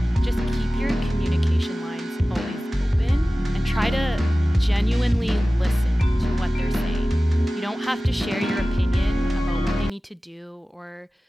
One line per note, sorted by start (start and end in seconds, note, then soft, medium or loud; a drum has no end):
0.00 0.13 A#1 medium
0.00 0.11 F#3 medium
0.00 0.13 C#4 medium
0.00 0.15 F4 medium
0.15 1.23 D#1 medium
0.15 0.68 A#3 medium
0.15 0.69 C4 medium
0.15 0.70 F#4 medium
0.15 kick loud
0.15 ride medium
0.38 snare soft
0.53 ride medium
0.70 3.03 A#3 medium
0.70 3.05 C4 medium
0.77 3.07 G#4 medium
0.89 snare loud
0.89 ride medium
1.10 ride soft
1.26 1.59 D#2 medium
1.26 ride medium
1.47 ride soft
1.62 ride medium
1.99 ride medium
2.20 2.34 A#1 medium
2.20 kick medium
2.35 snare loud
2.35 ride medium
2.72 3.05 F#1 medium
2.72 ride medium
2.93 kick medium
3.08 4.16 D#1 medium
3.08 3.61 F#3 medium
3.08 3.62 C#4 medium
3.08 3.62 F4 medium
3.08 kick loud
3.08 ride medium
3.45 ride medium
3.65 5.97 F#3 medium
3.65 5.99 C#4 medium
3.71 6.00 F4 medium
3.82 snare loud
3.82 ride medium
4.18 4.52 D#2 medium
4.18 snare soft
4.18 ride medium
4.55 5.98 A#1 loud
4.55 kick loud
4.55 ride medium
4.76 ride soft
4.91 open hi-hat medium
5.12 kick medium
5.28 snare loud
5.28 ride medium
5.64 snare medium
5.64 ride medium
6.00 7.08 D#1 medium
6.00 6.53 A#3 medium
6.00 6.54 C4 medium
6.00 6.55 F#4 medium
6.00 kick loud
6.00 ride medium
6.23 snare soft
6.38 ride medium
6.55 8.36 A#3 medium
6.55 8.37 C4 medium
6.62 8.39 G#4 medium
6.74 snare loud
6.74 ride medium
6.95 ride soft
7.11 7.44 D#2 medium
7.11 ride medium
7.31 ride soft
7.47 ride medium
7.84 ride medium
8.05 8.19 A#1 loud
8.05 kick medium
8.20 snare medium
8.20 ride medium
8.31 snare medium
8.31 ride medium
8.40 8.53 A#3 medium
8.40 8.54 C4 medium
8.40 8.55 F4 loud
8.40 snare medium
8.40 ride medium
8.49 snare medium
8.49 ride medium
8.57 8.76 D#1 loud
8.57 8.90 A#3 medium
8.57 8.91 C4 medium
8.57 8.92 F4 medium
8.57 ride medium
8.78 kick medium
8.93 9.90 D#1 medium
8.93 9.46 F#3 medium
8.93 9.90 F#3 medium
8.93 9.61 C#4 medium
8.93 9.47 C#4 medium
8.93 9.48 F4 medium
8.93 9.90 D#5 medium
8.93 9.90 C#6 medium
8.93 kick loud
8.93 ride medium
9.30 ride medium
9.48 9.90 F#3 medium
9.48 9.90 D#4 medium
9.55 9.90 F4 medium
9.67 9.90 C#4 medium
9.67 snare loud
9.67 ride medium